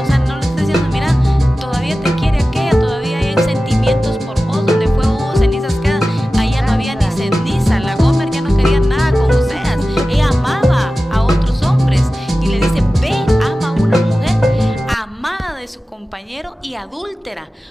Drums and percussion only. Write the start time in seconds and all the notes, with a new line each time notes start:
0.09 kick, shaker
0.26 shaker
0.42 kick, shaker
0.58 shaker
0.74 cross-stick, shaker
0.91 shaker
1.08 shaker
1.24 shaker
1.40 shaker
1.57 shaker
1.73 shaker
1.90 shaker
2.05 cross-stick, shaker
2.39 kick, shaker
2.55 shaker
2.71 kick, shaker
2.88 shaker
3.04 shaker
3.22 shaker
3.37 cross-stick, shaker
3.55 shaker
3.70 shaker
3.87 shaker
4.03 shaker
4.20 shaker
4.36 shaker
4.53 shaker
4.68 cross-stick, shaker
4.86 shaker
5.03 kick, shaker
5.19 shaker
5.35 kick, shaker
5.52 shaker
5.69 kick, shaker
5.85 shaker
6.01 cross-stick, shaker
6.17 shaker
6.34 shaker
6.52 shaker
6.67 shaker
6.83 shaker
7.01 shaker
7.16 shaker
7.32 cross-stick, shaker
7.50 shaker
7.66 kick, shaker
7.83 shaker
7.88 shaker
7.91 shaker
7.95 shaker
7.99 kick, shaker
8.04 shaker
8.08 shaker
8.13 shaker
8.16 shaker
8.32 shaker
8.49 shaker
8.65 cross-stick, shaker
8.83 shaker
8.99 shaker
9.15 shaker
9.32 shaker
9.49 shaker
9.65 shaker
9.81 shaker
9.97 cross-stick, shaker
10.14 shaker
10.31 kick, shaker
10.47 shaker
10.63 kick, shaker
10.80 shaker
10.96 kick, shaker
11.13 shaker
11.29 cross-stick, shaker
11.46 shaker
11.63 shaker
11.79 shaker
11.97 shaker
12.13 shaker
12.29 shaker
12.45 shaker
12.62 cross-stick, shaker
12.79 shaker
12.95 kick, shaker
13.12 shaker
13.28 kick, shaker
13.44 shaker
13.61 shaker
13.78 shaker
13.94 cross-stick, shaker
14.11 shaker
14.27 shaker
14.43 shaker
14.60 shaker
14.77 shaker